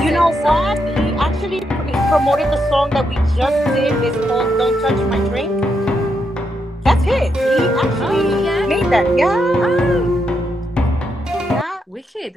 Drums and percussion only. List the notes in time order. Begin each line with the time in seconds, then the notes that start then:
0.48 frame drum
0.96 frame drum
1.21 frame drum
1.70 frame drum
1.94 frame drum
2.44 frame drum
2.92 frame drum
3.16 frame drum
3.66 frame drum
3.91 frame drum
4.40 frame drum
4.89 frame drum
5.13 frame drum
5.62 frame drum
5.87 frame drum
6.37 frame drum
6.85 frame drum
7.10 frame drum
7.58 frame drum
7.83 frame drum
8.32 frame drum
8.81 frame drum
9.05 frame drum
9.54 frame drum
9.78 frame drum
10.28 frame drum
10.77 frame drum
11.01 frame drum
11.50 frame drum